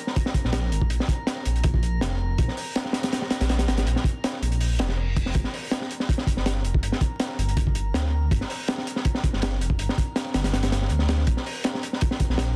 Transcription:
Already playing: A#4 A#5
0.07 snare
0.16 kick, closed hi-hat
0.26 snare
0.34 kick, closed hi-hat
0.45 A#1, snare
0.53 snare, closed hi-hat
0.72 G#1, closed hi-hat
0.81 kick
0.90 A#1, closed hi-hat
1.00 snare
1.08 kick, closed hi-hat
1.27 snare, closed hi-hat
1.45 A#1, closed hi-hat
1.56 closed hi-hat
1.64 A#1, kick, closed hi-hat
1.74 kick
1.83 closed hi-hat
2.01 F1, snare, closed hi-hat
2.38 A#1, kick, closed hi-hat
2.48 snare
2.57 open hi-hat
2.76 snare, closed hi-hat
2.85 snare
2.93 snare, closed hi-hat
3.03 snare, closed hi-hat
3.13 snare, closed hi-hat
3.22 snare
3.30 snare, closed hi-hat
3.41 A#1, snare, closed hi-hat
3.49 snare, closed hi-hat
3.59 snare, closed hi-hat
3.68 G#1, snare, closed hi-hat
3.78 snare, closed hi-hat
3.86 A#1, closed hi-hat
3.96 snare
4.04 kick, closed hi-hat
4.24 snare, closed hi-hat
4.42 A#1, closed hi-hat
4.52 closed hi-hat
4.60 open hi-hat, reverse cymbal
4.79 F1, snare, closed hi-hat
4.89 snare
5.17 kick, closed hi-hat
5.26 snare
5.35 G1 A#4 A#5, kick, closed hi-hat
5.44 snare
5.54 open hi-hat
5.71 snare, closed hi-hat
5.81 snare
5.91 closed hi-hat
6.00 snare
6.09 kick, closed hi-hat
6.18 snare
6.27 kick, closed hi-hat
6.37 G1, snare
6.46 snare, closed hi-hat
6.64 F1, closed hi-hat
6.74 kick
6.83 G1, closed hi-hat
6.92 snare
7.01 kick, closed hi-hat
7.20 snare, closed hi-hat
7.38 G1, closed hi-hat
7.49 closed hi-hat
7.57 G1, kick, closed hi-hat
7.67 kick
7.75 closed hi-hat
7.94 D2, snare, closed hi-hat
8.31 G1, kick, closed hi-hat
8.41 snare
8.50 open hi-hat
8.68 snare, closed hi-hat
8.78 snare
8.87 closed hi-hat
8.96 snare
9.05 kick, closed hi-hat
9.15 snare
9.24 kick, closed hi-hat
9.33 G1, snare
9.42 snare, closed hi-hat
9.61 F1, closed hi-hat
9.70 kick
9.79 G1, closed hi-hat
9.89 snare
9.98 kick, closed hi-hat
10.16 snare, closed hi-hat
10.34 G1, snare, closed hi-hat
10.44 snare, closed hi-hat
10.53 G1, snare, closed hi-hat
10.63 snare, closed hi-hat
10.72 snare, closed hi-hat
10.82 snare
10.90 D2, closed hi-hat
10.99 snare
11.09 snare, closed hi-hat
11.18 snare
11.27 A#1, kick, closed hi-hat
11.37 snare
11.46 open hi-hat
11.64 snare, closed hi-hat
11.75 snare
11.83 closed hi-hat
11.93 snare
12.01 kick, closed hi-hat
12.11 snare
12.20 kick, closed hi-hat
12.30 A#1, snare
12.38 snare, closed hi-hat

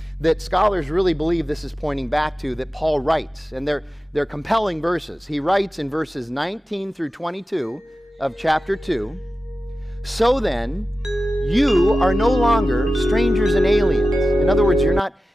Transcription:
Already playing: F#1
7.15 F#1
7.62 A#4
11.05 G#4
11.68 C#4
12.20 D#4
12.95 F#4
13.46 G#4
14.12 C#5

